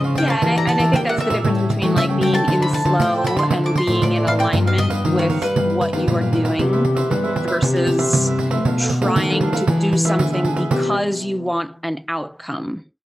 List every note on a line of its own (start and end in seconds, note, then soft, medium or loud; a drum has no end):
0.00 0.40 G#2 soft
0.00 0.35 C#3 medium
0.00 0.12 F3 medium
0.00 0.12 C4 medium
0.00 0.12 D#4 medium
0.00 pandeiro soft
0.05 0.16 C5 medium
0.05 0.16 C#5 medium
0.05 0.16 F5 medium
0.15 0.31 F3 soft
0.15 0.31 C4 medium
0.15 0.32 D#4 medium
0.15 0.28 F4 medium
0.15 0.29 C5 soft
0.15 0.28 C#5 medium
0.15 0.27 F5 medium
0.15 0.30 G5 medium
0.15 pandeiro medium
0.28 0.42 C5 medium
0.28 0.41 C#5 medium
0.28 0.41 F5 medium
0.28 0.54 A5 medium
0.28 pandeiro medium
0.42 0.91 E3 medium
0.42 0.75 E3 medium
0.42 0.50 A#3 medium
0.42 0.50 D4 medium
0.42 0.54 G4 soft
0.42 0.50 G4 medium
0.42 0.55 A#4 medium
0.42 0.55 D5 medium
0.42 0.55 E5 medium
0.42 pandeiro medium
0.55 0.90 A#3 medium
0.55 0.90 D4 medium
0.55 0.90 G4 medium
0.55 0.67 A#4 medium
0.55 0.67 D5 medium
0.55 0.67 E5 medium
0.55 0.68 A#5 medium
0.55 pandeiro soft
0.67 0.92 A5 medium
0.67 muted cavaquinho stroke soft
0.67 pandeiro medium
0.79 0.91 E3 medium
0.79 0.93 A#4 medium
0.79 0.92 D5 medium
0.79 0.93 E5 medium
0.79 pandeiro medium
0.93 1.42 E3 medium
0.93 1.41 A#3 medium
0.93 1.27 A#3 medium
0.93 1.41 D4 medium
0.93 1.06 G4 soft
0.93 1.41 G4 medium
0.93 1.06 A#4 soft
0.93 1.06 D5 soft
0.93 1.06 E5 medium
0.93 1.01 G5 medium
0.93 pandeiro medium
1.07 1.18 A#4 medium
1.07 1.19 D5 medium
1.07 1.19 E5 medium
1.07 1.14 F#5 medium
1.07 pandeiro soft
1.18 1.31 G4 medium
1.18 1.31 A#4 medium
1.18 1.29 D5 medium
1.18 1.30 E5 medium
1.18 1.96 E5 medium
1.18 pandeiro medium
1.30 1.43 A#2 medium
1.30 1.44 A#4 medium
1.30 1.43 D5 medium
1.30 1.44 E5 medium
1.30 pandeiro medium
1.44 1.94 A2 medium
1.44 1.78 A2 loud
1.44 1.69 G3 medium
1.44 1.69 A#3 medium
1.44 1.70 C#4 medium
1.44 1.69 G4 medium
1.44 1.69 A4 medium
1.44 1.69 C#5 medium
1.44 1.70 G5 medium
1.44 pandeiro medium
1.58 pandeiro soft
1.70 muted cavaquinho stroke soft
1.70 pandeiro medium
1.82 1.94 E3 medium
1.82 2.04 G3 medium
1.82 2.05 A#3 medium
1.82 2.05 C#4 medium
1.82 2.09 A4 medium
1.82 2.08 C#5 medium
1.82 2.07 G5 medium
1.82 pandeiro medium
1.96 2.41 C#3 medium
1.96 2.45 E3 medium
1.96 2.04 E5 medium
1.96 pandeiro medium
2.09 2.18 G3 medium
2.09 2.18 A#3 medium
2.09 2.18 C#4 medium
2.09 2.20 A4 medium
2.09 2.21 C#5 medium
2.09 2.21 G5 medium
2.09 pandeiro soft
2.20 2.36 G3 soft
2.20 2.37 A#3 medium
2.20 2.37 C#4 medium
2.20 2.33 G4 medium
2.20 2.33 A4 medium
2.20 2.33 C#5 medium
2.20 2.32 G5 medium
2.20 2.34 G5 medium
2.20 pandeiro medium
2.33 2.47 A4 medium
2.33 2.46 C#5 medium
2.33 2.46 G5 medium
2.33 2.61 A5 medium
2.33 pandeiro medium
2.46 2.96 D3 medium
2.46 2.81 D3 medium
2.46 2.56 F3 medium
2.46 2.56 C4 medium
2.46 2.56 E4 medium
2.46 2.59 F4 medium
2.46 2.60 A4 medium
2.46 2.60 C5 medium
2.46 2.60 D5 soft
2.46 pandeiro medium
2.59 2.94 F3 medium
2.59 2.95 C4 medium
2.59 2.95 E4 medium
2.59 2.72 A4 medium
2.59 2.72 C5 medium
2.59 2.73 D5 medium
2.59 2.67 B5 medium
2.59 pandeiro soft
2.73 3.00 A5 loud
2.73 muted cavaquinho stroke soft
2.73 pandeiro medium
2.84 2.97 D3 medium
2.84 2.98 A4 medium
2.84 2.98 C5 medium
2.84 2.97 D5 medium
2.84 pandeiro medium
2.98 3.47 A2 medium
2.98 3.32 A2 medium
2.98 3.46 F3 medium
2.98 3.46 C4 medium
2.98 3.46 E4 medium
2.98 3.11 F4 soft
2.98 3.12 A4 soft
2.98 3.12 C5 soft
2.98 3.11 D5 medium
2.98 3.24 G5 medium
2.98 pandeiro medium
3.12 3.24 A4 medium
3.12 3.24 C5 medium
3.12 3.24 D5 medium
3.12 pandeiro soft
3.24 3.36 F4 medium
3.24 3.37 A4 medium
3.24 3.36 C5 medium
3.24 3.35 D5 medium
3.24 3.38 B5 loud
3.24 pandeiro medium
3.36 3.81 D3 medium
3.36 3.50 A4 medium
3.36 3.49 C5 medium
3.36 3.49 D5 medium
3.36 3.45 C6 medium
3.36 pandeiro medium
3.50 3.99 D3 medium
3.50 3.74 F3 medium
3.50 3.75 C4 medium
3.50 3.75 E4 medium
3.50 3.74 F4 medium
3.50 3.75 A4 medium
3.50 3.75 C5 medium
3.50 3.75 D5 medium
3.50 pandeiro medium
3.64 3.77 D6 medium
3.64 pandeiro soft
3.75 4.03 C6 medium
3.75 muted cavaquinho stroke soft
3.75 pandeiro medium
3.87 3.99 A2 medium
3.87 4.23 F3 medium
3.87 4.23 C4 medium
3.87 4.23 E4 medium
3.87 4.14 A4 soft
3.87 4.14 C5 medium
3.87 4.13 D5 medium
3.87 pandeiro medium
4.02 4.51 A2 medium
4.02 4.46 A2 medium
4.02 4.29 D5 medium
4.02 pandeiro medium
4.15 4.27 A4 medium
4.15 4.27 C5 medium
4.15 4.27 D5 medium
4.15 pandeiro soft
4.27 4.51 F3 medium
4.27 4.51 C4 medium
4.27 4.51 E4 medium
4.27 4.39 F4 medium
4.27 4.40 A4 medium
4.27 4.39 C5 medium
4.27 4.38 D5 medium
4.27 4.33 F5 medium
4.27 pandeiro medium
4.39 4.53 A4 medium
4.39 4.52 C5 medium
4.39 4.52 D5 medium
4.39 4.47 G5 medium
4.39 pandeiro medium
4.53 5.03 G2 medium
4.53 4.87 G2 medium
4.53 4.62 F3 medium
4.53 4.63 B3 medium
4.53 4.65 D#4 soft
4.53 4.63 D#4 medium
4.53 4.65 G4 soft
4.53 4.66 B4 soft
4.53 4.65 F5 soft
4.53 pandeiro medium
4.66 5.01 F3 medium
4.66 5.01 B3 medium
4.66 5.02 D#4 medium
4.66 4.77 G4 medium
4.66 4.78 B4 medium
4.66 4.78 F5 medium
4.66 4.79 F5 medium
4.66 pandeiro soft
4.78 5.15 D#5 medium
4.78 muted cavaquinho stroke soft
4.78 pandeiro medium
4.90 5.02 G2 medium
4.90 5.04 G4 medium
4.90 5.03 B4 medium
4.90 5.03 F5 medium
4.90 pandeiro medium
5.04 5.54 G2 soft
5.04 5.38 D#3 medium
5.04 5.38 F3 medium
5.04 5.38 B3 soft
5.04 5.16 D#4 soft
5.04 5.39 D#4 medium
5.04 5.17 G4 soft
5.04 5.17 B4 soft
5.04 5.16 F5 medium
5.04 pandeiro medium
5.17 5.28 G4 medium
5.17 5.29 B4 medium
5.17 5.42 C#5 medium
5.17 5.29 F5 medium
5.17 pandeiro soft
5.29 5.42 D#4 medium
5.29 5.42 G4 medium
5.29 5.41 B4 medium
5.29 5.40 F5 medium
5.29 pandeiro medium
5.42 5.87 G3 medium
5.42 5.55 G4 medium
5.42 6.03 B4 medium
5.42 5.55 B4 medium
5.42 5.54 F5 medium
5.42 pandeiro medium
5.56 6.05 G2 medium
5.56 5.81 F3 medium
5.56 5.81 B3 soft
5.56 5.80 D#4 medium
5.56 5.81 D#4 medium
5.56 5.81 G4 medium
5.56 5.81 B4 soft
5.56 5.81 F5 medium
5.56 pandeiro medium
5.70 pandeiro soft
5.81 muted cavaquinho stroke soft
5.81 pandeiro medium
5.93 6.05 D#3 medium
5.93 6.28 F3 medium
5.93 6.29 B3 medium
5.93 6.29 D#4 medium
5.93 6.20 G4 soft
5.93 6.19 B4 medium
5.93 6.19 F5 medium
5.93 pandeiro medium
6.08 6.57 G2 soft
6.08 6.51 A#2 loud
6.08 pandeiro medium
6.21 6.32 G4 soft
6.21 6.32 B4 medium
6.21 6.33 F5 medium
6.21 pandeiro soft
6.32 6.50 F3 medium
6.32 6.50 B3 soft
6.32 6.45 D#4 medium
6.32 6.50 D#4 medium
6.32 6.45 G4 soft
6.32 6.45 B4 soft
6.32 6.43 F5 medium
6.32 pandeiro medium
6.45 6.58 G4 medium
6.45 6.58 B4 medium
6.45 6.57 F5 medium
6.45 pandeiro medium
6.59 7.08 C3 medium
6.59 7.03 C3 medium
6.59 6.67 E3 soft
6.59 6.67 B3 medium
6.59 6.68 D4 medium
6.59 7.12 G4 medium
6.59 6.71 G4 soft
6.59 6.72 B4 soft
6.59 6.72 C5 soft
6.59 6.71 E5 soft
6.59 pandeiro medium
6.73 7.07 E3 medium
6.73 7.07 B3 medium
6.73 7.08 D4 medium
6.73 6.84 B4 medium
6.73 6.84 C5 soft
6.73 6.84 E5 medium
6.73 pandeiro soft
6.84 muted cavaquinho stroke soft
6.84 pandeiro medium
6.95 7.09 B4 medium
6.95 7.10 C5 medium
6.95 7.09 E5 medium
6.95 pandeiro medium
7.10 7.60 G2 soft
7.10 7.58 E3 medium
7.10 7.54 G3 medium
7.10 7.58 B3 medium
7.10 7.58 D4 medium
7.10 7.22 G4 soft
7.10 7.62 B4 medium
7.10 7.23 B4 soft
7.10 7.23 C5 soft
7.10 7.22 E5 soft
7.10 pandeiro medium
7.23 7.36 B4 medium
7.23 7.35 C5 medium
7.23 7.35 E5 medium
7.23 pandeiro soft
7.35 7.48 G4 medium
7.35 7.48 B4 medium
7.35 7.48 C5 medium
7.35 7.47 E5 medium
7.35 pandeiro medium
7.48 7.61 B4 medium
7.48 7.62 C5 medium
7.48 7.61 E5 medium
7.48 pandeiro medium
7.62 8.11 C3 medium
7.62 8.06 C3 medium
7.62 7.97 E3 medium
7.62 7.97 B3 medium
7.62 7.97 D4 medium
7.62 7.86 G4 medium
7.62 8.62 G4 medium
7.62 7.87 B4 medium
7.62 7.87 C5 soft
7.62 7.87 E5 medium
7.62 pandeiro medium
7.76 pandeiro soft
7.87 muted cavaquinho stroke soft
7.87 pandeiro medium
7.99 8.35 E3 medium
7.99 8.35 B3 medium
7.99 8.35 D4 medium
7.99 8.25 B4 medium
7.99 8.26 C5 medium
7.99 8.25 E5 medium
7.99 pandeiro medium
8.13 8.63 G2 medium
8.13 8.57 C3 loud
8.13 pandeiro medium
8.27 8.39 B4 medium
8.27 8.38 C5 medium
8.27 8.39 E5 medium
8.27 pandeiro soft
8.39 8.47 E3 medium
8.39 8.48 B3 soft
8.39 8.48 D4 medium
8.39 8.51 G4 medium
8.39 8.51 B4 medium
8.39 8.52 C5 soft
8.39 8.50 E5 medium
8.39 pandeiro medium
8.51 8.74 F3 medium
8.51 8.74 A3 medium
8.51 8.74 D4 medium
8.51 8.64 B4 medium
8.51 8.65 C5 medium
8.51 8.64 E5 medium
8.51 pandeiro medium
8.65 9.09 B2 medium
8.65 9.14 B2 medium
8.65 8.77 D4 soft
8.65 8.78 A4 soft
8.65 8.78 B4 soft
8.65 8.78 F5 medium
8.65 pandeiro medium
8.78 8.92 B4 medium
8.78 8.91 F5 medium
8.78 pandeiro soft
8.82 8.91 A4 medium
8.90 muted cavaquinho stroke soft
8.90 pandeiro medium
9.02 9.25 F3 medium
9.02 9.25 A3 medium
9.02 9.25 D4 medium
9.02 9.16 A4 medium
9.02 9.16 B4 medium
9.02 9.15 F5 medium
9.02 pandeiro medium
9.16 9.66 B2 medium
9.16 9.61 D#3 medium
9.16 9.29 D4 soft
9.16 9.29 A4 soft
9.16 9.30 B4 soft
9.16 9.29 F5 soft
9.16 pandeiro medium
9.30 9.65 F3 medium
9.30 9.65 A3 medium
9.30 9.65 D4 medium
9.30 9.41 A4 medium
9.30 9.42 B4 medium
9.30 9.42 F5 medium
9.30 pandeiro soft
9.41 9.54 D4 medium
9.41 9.54 A4 medium
9.41 9.54 B4 medium
9.41 9.53 F5 medium
9.41 pandeiro medium
9.53 9.68 A4 medium
9.53 9.67 B4 medium
9.53 9.67 F5 medium
9.53 pandeiro medium
9.67 10.17 E3 medium
9.67 10.20 E3 medium
9.67 9.93 G#3 medium
9.67 9.93 D4 medium
9.67 9.93 F4 medium
9.67 9.93 G#4 medium
9.67 9.93 B4 medium
9.67 9.94 E5 medium
9.67 pandeiro medium
9.81 pandeiro soft
9.93 muted cavaquinho stroke soft
9.93 pandeiro medium
10.05 10.28 G#3 medium
10.05 10.28 D4 medium
10.05 10.28 F4 medium
10.05 10.32 G#4 medium
10.05 10.31 B4 medium
10.05 10.31 E5 medium
10.05 pandeiro medium
10.19 10.69 B2 medium
10.19 10.64 D3 loud
10.19 pandeiro medium
10.32 10.67 G#3 medium
10.32 10.68 D4 medium
10.32 10.68 F4 medium
10.32 10.44 G#4 medium
10.32 10.45 B4 medium
10.32 10.45 E5 medium
10.32 pandeiro soft
10.45 10.57 D4 medium
10.45 10.58 G#4 medium
10.45 10.56 B4 medium
10.45 10.55 E5 medium
10.45 pandeiro medium
10.56 10.71 G#4 medium
10.56 10.70 B4 medium
10.56 10.69 E5 medium
10.56 pandeiro medium
10.70 11.48 C3 medium
10.70 10.95 C3 medium
10.70 11.48 E3 medium
10.70 11.48 B3 medium
10.70 11.48 D4 medium
10.70 10.92 G4 medium
10.70 10.96 G4 medium
10.70 10.92 B4 medium
10.70 10.92 C5 medium
10.70 10.93 E5 medium
10.70 pandeiro loud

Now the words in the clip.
Yeah, and I and I think that's the difference between like being in flow and being in alignment with what you are doing mm-hmm. versus trying to do something because you want an outcome.